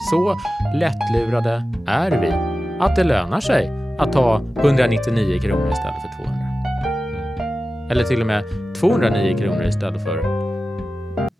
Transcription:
0.04 upright bass G2, grand piano B5
0.42 grand piano G#5, muted upright bass stroke
0.60 upright bass G#2
0.65 grand piano F5
1.01 grand piano G#5
1.16 upright bass A#2
1.73 upright bass F2
2.11 grand piano F3 D4 D#4 G4 F5
2.30 upright bass D#2, grand piano D5 G5
2.86 upright bass D2, grand piano F5
3.24 muted upright bass stroke
3.42 upright bass C2, grand piano G4 D#5
3.98 upright bass A#1, grand piano F3 D4 D#4 G4
4.56 upright bass A1, grand piano E3 A3 C4 G4 C5 E5
4.86 grand piano C#5
4.96 grand piano D5
5.11 upright bass C2
5.50 grand piano D3 A3 C4 D4 C5
5.67 upright bass D2
5.72 grand piano F#5 A5
6.24 upright bass C2
6.65 grand piano F#5
6.78 upright bass D2, grand piano F#5
6.83 grand piano A#4 G5
7.37 upright bass D#2, grand piano F5
7.95 upright bass F2, grand piano A#4 D5
8.51 upright bass G2
8.90 grand piano C#3 G#3 A#3 F4
9.08 upright bass A#2, grand piano F5
9.12 grand piano C#5
9.49 grand piano D#5
9.64 upright bass G#2
10.06 grand piano C#5
10.18 upright bass G2, grand piano B4
10.24 grand piano G4 C5
10.78 upright bass F2
11.17 grand piano C3 G#3 A#3 G4 F5

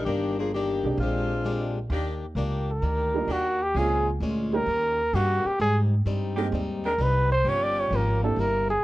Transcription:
0.05 upright bass G1, saxophone section D#3 A#3 D4 G4, steel-string acoustic guitar D#3 A#3
0.10 steel-string acoustic guitar D4 G4
0.38 saxophone section F3 A#3 D4 G#4
0.54 saxophone section D#3 A#3 D4 G4, steel-string acoustic guitar D#3 A#3 D4 G4
0.83 upright bass B1, upright piano G#3 C4 D4 G4
0.98 upright bass A#1, steel-string acoustic guitar A#2 G#3, saxophone section G#3 C4 D4 F4
1.02 steel-string acoustic guitar D4 G4
1.45 steel-string acoustic guitar A#2 G#3 D4 G4
1.90 upright bass D#2, steel-string acoustic guitar D#3 A#3 D4, saxophone section D#3 A#3 D4 G4
1.94 steel-string acoustic guitar G4
2.35 upright bass C#2, steel-string acoustic guitar D#3 A#3 D4 G4
2.70 trumpet A#4
2.82 upright bass D2, steel-string acoustic guitar D#3 A#3 D4 G4
3.14 upright piano G3 A#3 D4 D#4 F4
3.27 upright bass D#2, saxophone section D#3 A#3 D4 G4, steel-string acoustic guitar D#3 A#3 D4
3.31 trumpet F#4, steel-string acoustic guitar G4
3.62 trumpet G4
3.74 upright bass C#2, steel-string acoustic guitar A#2 G#3 C#4, saxophone section F3 A#3 C#4 G#4, upright piano G#3 A#3 C4 C#4 F4, trumpet G#4
3.78 steel-string acoustic guitar F4
4.20 upright bass D2, steel-string acoustic guitar A#2 G#3 C#4 F4
4.53 upright piano G3 A#3 C#4 D#4 G4, trumpet A#4
4.66 upright bass D#2, steel-string acoustic guitar D#3 A#3 C#4
4.71 steel-string acoustic guitar G4
5.13 upright bass G2, saxophone section D#3 A#3 C#4 D#4, steel-string acoustic guitar D#3 A#3 C#4 G4, trumpet F#4
5.45 trumpet G4, muted upright bass stroke
5.60 upright bass G#2, steel-string acoustic guitar G#2 G3 C4 D#4, trumpet G#4
6.06 upright bass G2, steel-string acoustic guitar G#2 G3 C4 D#4
6.36 saxophone section D#3 G#3 C4 G4, upright piano G#3 A#3 C4 D#4 G4
6.52 upright bass D#2, steel-string acoustic guitar G#2 G3 C4 D#4
6.84 saxophone section D#3 G#3 C4 D4, trumpet A#4
6.98 upright bass C2, steel-string acoustic guitar G#2 G3 C4 D#4
7.02 trumpet B4
7.32 trumpet C5
7.44 upright bass G1, steel-string acoustic guitar G2 F3 A#3 C#4, saxophone section F3 A#3 C#4 G4
7.49 trumpet C#5
7.63 trumpet D5
7.80 trumpet C#5
7.90 upright bass G#1, steel-string acoustic guitar G2 F3 A#3 C#4
7.96 trumpet A#4
8.23 upright piano A#3 C4 D4 E4 G4, trumpet A4
8.36 upright bass G1, steel-string acoustic guitar C3 G3 A#3, trumpet A#4
8.41 steel-string acoustic guitar E4
8.70 trumpet G#4

